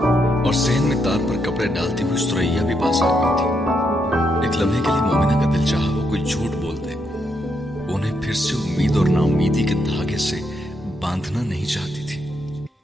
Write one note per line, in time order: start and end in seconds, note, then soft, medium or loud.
0.02 2.35 B1 soft
0.02 1.56 D5 soft
0.02 1.56 G5 soft
0.02 1.57 B5 soft
0.02 1.60 D6 medium
0.23 0.55 A3 soft
0.44 0.75 C#4 soft
0.64 0.95 A3 soft
0.84 1.15 B3 soft
1.04 1.23 A3 soft
1.23 1.54 B3 soft
1.43 1.73 A3 soft
1.62 1.92 B3 soft
1.82 2.12 A3 soft
2.01 2.32 C#4 soft
2.21 2.40 A3 soft
2.41 4.08 E2 soft
2.61 2.93 G#3 soft
2.81 3.15 C#4 soft
2.81 3.01 B4 soft
2.81 3.01 E5 soft
2.81 3.01 G#5 soft
2.81 3.02 B5 medium
3.02 3.36 G#3 soft
3.02 3.22 C#5 soft
3.02 3.21 F#5 soft
3.02 3.22 A5 soft
3.02 3.22 C#6 medium
3.23 3.57 B3 soft
3.23 3.63 D5 soft
3.23 3.63 G#5 soft
3.23 3.63 B5 soft
3.23 3.66 D6 medium
3.44 3.66 A3 soft
3.66 4.02 B3 soft
3.66 4.09 E5 soft
3.66 4.09 A5 medium
3.66 4.09 C#6 soft
3.66 4.11 E6 medium
3.89 4.11 G#3 soft
4.12 5.09 E2 soft
4.12 4.81 G5 medium
4.12 4.81 C#6 medium
4.12 4.82 E6 medium
4.12 4.85 G6 medium
4.36 4.75 A3 soft
4.60 5.01 D4 soft
4.85 5.12 A3 soft
4.85 5.10 E5 soft
4.85 5.11 A5 soft
4.85 5.10 C#6 medium
4.85 5.12 E6 medium
5.12 8.74 D2 soft
5.12 7.39 D5 soft
5.12 7.39 G5 medium
5.12 7.39 B5 soft
5.12 7.42 D6 medium
5.40 5.84 A3 soft
5.67 6.12 E4 soft
5.96 6.41 A3 soft
6.25 6.70 B3 soft
6.52 6.81 A3 soft
6.82 7.30 B3 soft
7.13 7.63 A3 soft
7.43 7.96 B3 soft
7.75 8.30 A3 soft
8.10 8.64 E4 soft
8.44 8.77 A3 soft
8.77 12.67 D2 soft
8.89 12.67 A2 soft
9.00 12.67 F#3 soft
9.12 12.67 A3 soft
9.23 12.67 D4 soft
9.34 12.67 E4 soft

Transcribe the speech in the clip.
اور سہن میں تار پر کپڑے ڈالتی ہوئی سریا بھی پاس آ گئی تھی ایک لمحے کے لیے مومنہ کا دل چاہا وہ کوئی جھوٹ بول دے انہیں پھر سے امید اور نا امیدی کے دھاگے سے باندھنا نہیں چاہتی تھی۔